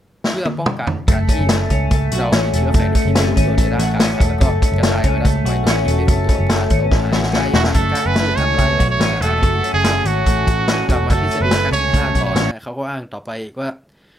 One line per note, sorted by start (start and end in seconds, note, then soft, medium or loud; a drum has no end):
0.24 snare medium
0.45 high tom medium
0.66 mid tom medium
0.87 floor tom loud
1.08 1.26 F#1 medium
1.08 1.49 A3 medium
1.08 kick loud
1.08 closed hi-hat medium
1.29 1.70 C#4 soft
1.29 kick medium
1.29 closed hi-hat medium
1.39 1.66 F#1 medium
1.49 1.91 A3 medium
1.49 snare loud
1.49 closed hi-hat medium
1.70 1.88 C#2 medium
1.70 2.33 C#4 medium
1.70 kick medium
1.70 closed hi-hat medium
1.91 2.09 C#2 medium
1.91 2.53 A3 medium
1.91 kick medium
1.91 closed hi-hat medium
2.11 2.30 B1 medium
2.11 3.79 F#4 medium
2.11 closed hi-hat medium
2.32 2.50 A1 loud
2.32 2.94 C#4 medium
2.32 snare loud
2.32 closed hi-hat medium
2.53 2.71 E1 medium
2.53 2.74 A3 medium
2.53 closed hi-hat medium
2.74 2.92 F#1 medium
2.74 3.15 A3 medium
2.74 kick loud
2.74 closed hi-hat medium
2.95 3.36 C#4 soft
2.95 kick medium
2.95 closed hi-hat medium
3.05 3.32 F#1 medium
3.15 3.57 A3 medium
3.15 snare loud
3.15 closed hi-hat medium
3.36 3.55 G#1 medium
3.36 4.00 C#4 medium
3.36 kick medium
3.36 closed hi-hat medium
3.57 3.76 A1 medium
3.57 4.21 A3 medium
3.57 kick medium
3.57 closed hi-hat medium
3.78 4.14 A1 medium
3.78 5.45 F#4 medium
3.78 snare soft
3.78 closed hi-hat medium
4.00 4.62 C#4 medium
4.00 snare loud
4.00 closed hi-hat medium
4.20 4.38 E1 medium
4.20 4.41 A3 medium
4.20 kick medium
4.20 closed hi-hat medium
4.41 4.59 F#1 loud
4.41 4.83 A3 medium
4.41 kick loud
4.41 closed hi-hat medium
4.62 5.04 C#4 soft
4.62 kick medium
4.62 closed hi-hat medium
4.72 4.99 F#1 medium
4.83 5.25 A3 medium
4.83 snare loud
4.83 closed hi-hat medium
5.04 5.22 C#2 medium
5.04 5.67 C#4 medium
5.04 kick medium
5.04 closed hi-hat medium
5.24 5.42 C#2 loud
5.24 5.87 A3 medium
5.24 kick medium
5.24 closed hi-hat medium
5.44 5.63 B1 medium
5.44 7.12 F#4 medium
5.44 closed hi-hat medium
5.66 5.84 A1 medium
5.66 6.29 C#4 medium
5.66 snare loud
5.66 closed hi-hat medium
5.86 6.05 E1 medium
5.86 6.08 A3 medium
5.86 closed hi-hat medium
6.08 6.26 F#1 medium
6.08 6.49 A3 medium
6.08 kick loud
6.08 closed hi-hat medium
6.29 6.70 C#4 soft
6.29 kick medium
6.29 closed hi-hat medium
6.39 6.66 F#1 medium
6.49 6.91 A3 medium
6.49 snare loud
6.49 closed hi-hat medium
6.70 6.88 G#1 medium
6.70 7.33 C#4 medium
6.70 kick medium
6.70 closed hi-hat medium
6.91 7.09 A1 loud
6.91 7.54 A3 soft
6.91 kick medium
6.91 snare medium
7.11 7.47 A1 medium
7.11 7.75 F#4 medium
7.11 snare medium
7.23 snare medium
7.33 7.95 C#4 soft
7.33 snare medium
7.54 7.72 E1 medium
7.54 7.75 A3 medium
7.54 7.64 F#4 medium
7.54 snare medium
7.64 snare medium
7.74 7.93 F#1 medium
7.74 8.17 A3 medium
7.74 8.79 F#4 medium
7.74 8.08 A4 medium
7.74 kick medium
7.74 closed hi-hat medium
7.95 8.37 C#4 soft
7.95 closed hi-hat medium
8.06 8.33 F#1 medium
8.06 8.38 B4 loud
8.16 8.58 A3 medium
8.16 snare loud
8.16 closed hi-hat medium
8.37 8.55 C#2 medium
8.37 9.01 C#4 soft
8.37 8.90 C#5 loud
8.37 closed hi-hat medium
8.58 8.76 C#2 medium
8.58 9.21 A3 soft
8.58 kick medium
8.58 closed hi-hat medium
8.79 8.97 B1 medium
8.79 9.43 F#4 medium
8.79 kick medium
8.79 closed hi-hat medium
8.90 9.23 C#5 medium
8.99 9.18 A1 medium
8.99 9.11 B3 medium
8.99 snare medium
8.99 closed hi-hat medium
9.11 9.63 C#4 soft
9.21 9.39 E1 medium
9.21 9.43 A3 medium
9.21 9.74 A4 medium
9.21 closed hi-hat medium
9.42 9.60 F#1 medium
9.42 9.85 A3 medium
9.42 10.47 F#4 medium
9.42 kick medium
9.42 closed hi-hat medium
9.64 10.05 C#4 soft
9.64 closed hi-hat medium
9.74 10.00 F#1 medium
9.74 10.08 G#4 medium
9.84 10.26 A3 medium
9.84 snare loud
9.84 closed hi-hat medium
10.05 10.23 G#1 medium
10.05 10.66 C#4 medium
10.05 10.89 F#4 medium
10.05 closed hi-hat medium
10.26 10.44 A1 medium
10.26 10.88 A3 medium
10.26 kick medium
10.26 closed hi-hat medium
10.47 10.83 A1 medium
10.47 11.10 F#4 medium
10.47 kick medium
10.47 closed hi-hat medium
10.67 11.29 C#4 medium
10.67 snare medium
10.67 closed hi-hat medium
10.89 11.07 E1 medium
10.89 11.09 A3 medium
10.89 11.12 F#4 medium
10.89 kick medium
10.89 closed hi-hat medium
11.10 11.28 F#1 medium
11.10 11.51 A3 medium
11.10 12.15 F#4 medium
11.10 11.43 A4 medium
11.10 kick medium
11.10 closed hi-hat medium
11.31 11.72 C#4 soft
11.31 closed hi-hat medium
11.41 11.68 F#1 medium
11.41 11.72 B4 medium
11.51 11.94 A3 medium
11.51 snare loud
11.51 closed hi-hat medium
11.72 11.90 C#2 medium
11.72 12.34 C#4 medium
11.72 12.21 C#5 loud
11.72 closed hi-hat medium
11.93 12.11 C#2 medium
11.93 12.51 A3 medium
11.93 kick medium
11.93 closed hi-hat medium
12.15 12.32 B1 medium
12.15 12.51 F#4 medium
12.15 kick medium
12.15 closed hi-hat medium
12.25 12.51 C#5 medium
12.35 12.51 A1 medium
12.35 12.51 C#4 medium
12.35 snare loud
12.35 closed hi-hat medium